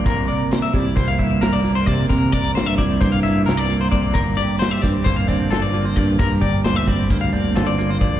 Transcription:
<<
  \new Staff \with { instrumentName = "Clean electric guitar" } { \time 9/8 \key c \mixolydian \tempo 4. = 88 bes'8 d''8 c''16 e''16 d''8 c''16 f''16 e''8 bes'16 d''8 c''16 d''8 | bes'8 d''8 c''16 e''16 d''8 c''16 f''16 e''8 bes'16 d''8 c''16 d''8 | bes'8 d''8 c''16 e''16 d''8 c''16 f''16 d''8 a'16 d''8 c''16 d''8 | bes'8 d''8 c''16 e''16 d''8 c''16 f''16 d''8 a'16 d''8 c''16 d''8 | }
  \new Staff \with { instrumentName = "Clean electric guitar" } { \time 9/8 \key c \mixolydian << { <bes c'>8 bes'4 e'8 bes8 e'8 bes'8 bes4~ | bes8 bes'4 e'8 bes8 e'8 bes'8 bes4~ | bes8 g'4 c'8 bes8 c'8 f'8 bes4~ | bes8 g'4 c'8 bes8 c'8 f'8 bes4 | } \\ { c4. g4 g,4. c8 | c4. g4 g,4. c8 | g,4. g4 d4. g,8 | g,4. g4 d4. g,8 | } >> }
  \new Staff \with { instrumentName = "Fingered electric bass" } { \clef bass \time 9/8 \key c \mixolydian c,8 r4 c16 r16 c,8 c,4. c8 | c8 c,8 g,8 c,8 g,4 c,4 c,8 | g,,8 r4 g,16 r16 g,,8 g,,4. g,8 | g,8 g,,8 d,8 g,,8 d,4 g,,4 bes,,8 | }
  \new DrumStaff \with { instrumentName = "Drums" } \drummode { \time 9/8 <hh bd>8 hh8 <hh sn>8 <hh bd sn>8 <hh bd sn>8 <hh bd>8 <hh sn>8 <hh sn>8 <hh bd sn>8 | <hh bd>8 <hh bd>8 <hh sn>8 <hh bd sn>8 <hh bd>8 <hh sn>8 <hh sn>8 <hh sn>8 <hh bd sn>8 | <hh bd>8 <hh sn>8 <hh sn>8 <hh bd sn>8 <hh bd sn>8 <hh bd>8 <hh sn>8 hh8 <hh bd>8 | <hh bd>8 <hh bd>8 <hh sn>8 <hh bd>8 <hh bd>8 hh8 <hh sn>8 <hh sn>8 <hh bd>8 | }
>>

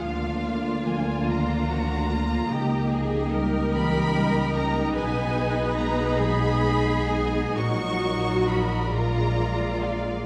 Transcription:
<<
  \new Staff \with { instrumentName = "Violin section" } { \time 12/8 \key ees \minor \tempo 4. = 48 f''4 aes''8 bes''2~ bes''8 r8 ces'''4 bes''8 | aes''4 bes''8 ces'''4 aes''8 des'''4 ces'''8 bes''4 f''8 | }
  \new Staff \with { instrumentName = "Violin section" } { \time 12/8 \key ees \minor << { f''2. ees''2.~ | ees''1~ ees''8 d''4. | } \\ { f'2. g'2. | aes'2. bes'2. | } >> }
  \new Staff \with { instrumentName = "Cello section" } { \time 12/8 \key ees \minor f'4. f'8 ges'8 f'8 g'8 aes'8 bes'2 | ces''4. aes'4. ges'4. f'4. | }
  \new Staff \with { instrumentName = "Viola section" } { \time 12/8 \key ees \minor << { d'2. ees'2.~ | ees'1~ ees'8 f'4. | } \\ { bes1. | ces'2. ges4. aes4. | } >> }
  \new Staff \with { instrumentName = "Harp" } { \clef bass \time 12/8 \key ees \minor <d f f'>8 f'8 f8 ees8 f8 d'8 des8 ees'8 g8 fes8 g8 des'8 | ces8 ees'8 aes8 ges8 aes8 ces'8 bes,8 ges8 <ees' bes'>8 bes,8 aes8 <d' bes'>8 | }
  \new Staff \with { instrumentName = "Double bass section" } { \clef bass \time 12/8 \key ees \minor d,2. des,2. | ces,2. bes,,2. | }
>>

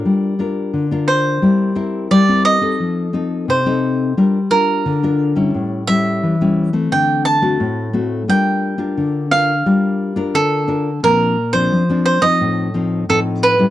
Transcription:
<<
  \new Staff \with { instrumentName = "Cavaquinho" } { \time 4/4 \key g \minor \tempo 4 = 88 r4. c''4. d''8 ees''8~ | ees''4 c''4. bes'4. | r8 e''4. g''8 a''4. | g''4. f''4. a'4 |
\key bes \major bes'8. c''8. c''16 ees''4~ ees''16 a'8 ces''8 | }
  \new Staff \with { instrumentName = "Nylon-string guitar" } { \time 4/4 \key g \minor << { <d' f' bes'>8 <d' f' bes'>8. <d' f' bes'>8. <c' e' bes'>8 <c' e' bes'>8. <c' e' bes'>8 <c' ees' a'>16~ | <c' ees' a'>8 <c' ees' a'>8. <c' ees' a'>8. <d' f' bes'>16 r16 <d' f' bes'>8. <d' f' bes'>8 <g cis' e'>16~ | <g cis' e'>8 <g cis' e'>8. <g cis' e'>8 <a c'>4 <a c' fis'>8. <a c' fis'>8 | <d' f' bes'>8. <d' f' bes'>8. <d' f' bes'>16 r16 <d' f' bes'>8. <d' f' bes'>8. <d' f' bes'>16 r16 |
\key bes \major <f c' d'>8 r16 <f c' d'>8 <f c' d'>8 <f c' ees'>8. <f c' ees'>8 <f c' ees'>8. <g des' e'>16 | } \\ { g4 d4 g4 g4 | f4 c4 g4 d4 | a,4 e4 d4 a,4 | g4 d4 g4 d4 |
bes,4 f4 a,4 a,4 | } >> }
>>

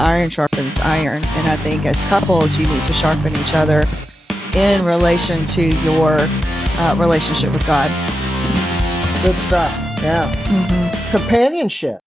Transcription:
<<
  \new Staff \with { instrumentName = "Lead electric guitar" } { \time 4/4 \key g \dorian \tempo 4 = 127 r1 | r1 | r1 | r1 |
r1 | f''4 d''4 f''8 e''4 d''8 | }
  \new Staff \with { instrumentName = "Distorted electric guitar" } { \clef bass \time 4/4 \key g \dorian r4. <cis gis cis'>8 r8 <bes, f bes>8 <g, d>8 <g, d>8 | <g, d g>8 <g, d>8 <g, d>8 <c g c'>8 <g, d g>8 <g, d>8 <f, c f>8 <g, d>8 | r4. <cis gis cis'>8 r8 <bes, f bes>8 <g, d>8 <g, d>8 | <c g c'>8 <c g>8 <c g>8 <f c' f'>8 <c g c'>8 <c g>8 <bes, f bes>8 <c g>8 |
<f c' f'>4 <c g c'>4 <f c' f'>4 <f c' f'>4 | r1 | }
  \new Staff \with { instrumentName = "Distorted electric guitar" } { \clef bass \time 4/4 \key g \dorian r4. <cis gis cis'>8 r8 <bes, f bes>8 <g, d>8 <g, d>8 | <g, d g>8 <g, d>8 <g, d>8 <c g c'>8 <g, d g>8 <g, d>8 <f, c f>8 <g, d>8 | r4. <cis gis cis'>8 r8 <bes, f bes>8 <g, d>8 <g, d>8 | <c g c'>8 <c g>8 <c g>8 <f c' f'>8 <c g c'>8 <c g>8 <bes, f bes>8 <c g>8 |
<f c' f'>4 <c g c'>4 <f c' f'>4 <f c' f'>4 | <d, a, d>8 <d, a,>8 <d, a,>8 <d, a,>8 <d, a,>8 <d, a,>8 <d, a,>8 <d, a,>8 | }
  \new Staff \with { instrumentName = "Distorted electric guitar" } { \clef bass \time 4/4 \key g \dorian r4. <cis gis cis'>8 r8 <bes, f bes>8 <g, d>8 <g, d>8 | <g, d g>8 <g, d>8 <g, d>8 <c g c'>8 <g, d g>8 <g, d>8 <f, c f>8 <g, d>8 | r4. <cis gis cis'>8 r8 <bes, f bes>8 <g, d>8 <g, d>8 | <c g c'>8 <c g>8 <c g>8 <f c' f'>8 <c g c'>8 <c g>8 <bes, f bes>8 <c g>8 |
<f c' f'>4 <c g c'>4 <f c' f'>4 <f c' f'>4 | <d, a, d>8 <d, a,>8 <d, a,>8 <d, a,>8 <d, a,>8 <d, a,>8 <d, a,>8 <d, a,>8 | }
  \new Staff \with { instrumentName = "Picked electric bass" } { \clef bass \time 4/4 \key g \dorian r4. cis,8 r8 bes,,8 g,,8 g,,8 | g,,8 g,,8 g,,8 c,8 g,,8 g,,8 f,,8 g,,8 | r4. cis,8 r8 bes,,8 g,,8 g,,8 | c,8 c,8 c,8 f,8 c,8 c,8 bes,,8 c,8 |
f,4 c,4 f,4 f,4 | d,,4 d,,8 d,,8 a,,8 a,,8 d,,8 d,,8 | }
  \new DrumStaff \with { instrumentName = "Drums" } \drummode { \time 4/4 <hho bd>4 <hho sn>8 bd8 hho8 bd8 <hho sn>4 | <cymc bd>4 <hho sn>8 bd8 <hho bd>4 <hho sn>4 | <hho bd>4 <hho sn>8 bd8 hho8 bd8 <hho sn>4 | <hho bd>4 <hho sn>8 bd8 <hho bd>4 <hho sn>4 |
<hho bd>4 <hho sn>4 sn8 bd8 toml16 sn16 bd16 sn16 | <hh bd>8 hh8 <hh sn>8 hh16 bd16 <hh bd>8 <hh bd>8 <hh sn>16 sn16 <hh sn>8 | }
>>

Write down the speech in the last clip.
iron sharpens iron. And I think as couples, you need to sharpen each other in relation to your uh, relationship with God. Good stuff. Yeah. Mm-hmm. Companionship.